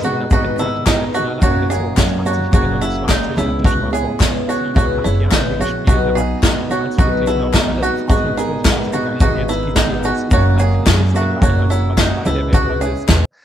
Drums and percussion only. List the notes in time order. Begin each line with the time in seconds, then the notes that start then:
0.03 shaker
0.31 kick, shaker
0.58 shaker
0.86 kick, snare, clap, shaker
1.15 shaker
1.42 kick, shaker
1.71 shaker
1.97 kick, snare, clap, shaker
2.26 shaker
2.53 kick, shaker
2.82 shaker
3.09 kick, snare, clap, shaker
3.38 shaker
3.64 kick, shaker
3.94 shaker
4.20 kick, snare, clap, shaker
4.50 shaker
4.76 kick, shaker
5.05 shaker
5.31 kick, snare, clap, shaker
5.61 shaker
5.87 kick, shaker
6.17 shaker
6.43 kick, snare, clap, shaker
6.71 shaker
6.98 kick, shaker
7.27 shaker
7.54 kick, snare, clap, shaker
7.83 shaker
8.10 kick, shaker
8.38 shaker
8.65 kick, snare, clap, shaker
8.93 shaker
9.20 kick, shaker
9.49 shaker
9.76 kick, snare, clap, shaker
10.03 shaker
10.31 kick, shaker
10.59 shaker
10.86 kick, snare, clap, shaker
11.15 shaker
11.42 kick, shaker
11.71 shaker
11.97 kick, snare, clap, shaker
12.25 shaker
12.53 kick, shaker
12.81 shaker
13.09 kick, snare, clap, shaker